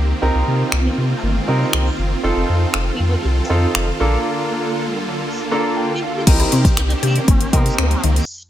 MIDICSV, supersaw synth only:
0, 0, Header, 1, 2, 480
1, 0, Start_track
1, 0, Tempo, 504202
1, 210, Time_signature, 4, 2, 24, 8
1, 7857, End_track
2, 0, Start_track
2, 0, Title_t, "Supersaw synth"
2, 0, Program_c, 0, 81
2, 0, Note_on_c, 0, 51, 75
2, 0, Note_on_c, 0, 58, 69
2, 0, Note_on_c, 0, 60, 72
2, 0, Note_on_c, 0, 67, 89
2, 192, Note_off_c, 0, 67, 0
2, 211, Note_on_c, 0, 65, 84
2, 2091, Note_off_c, 0, 58, 0
2, 2131, Note_on_c, 0, 69, 73
2, 3773, Note_off_c, 0, 51, 0
2, 3773, Note_off_c, 0, 60, 0
2, 3811, Note_on_c, 0, 50, 80
2, 3811, Note_on_c, 0, 58, 72
2, 5932, Note_off_c, 0, 65, 0
2, 5932, Note_off_c, 0, 69, 0
2, 5949, Note_off_c, 0, 50, 0
2, 5949, Note_off_c, 0, 58, 0
2, 5972, Note_on_c, 0, 51, 81
2, 5972, Note_on_c, 0, 60, 74
2, 5973, Note_on_c, 0, 67, 89
2, 7857, Note_off_c, 0, 51, 0
2, 7857, Note_off_c, 0, 60, 0
2, 7857, Note_off_c, 0, 67, 0
2, 7857, End_track
0, 0, End_of_file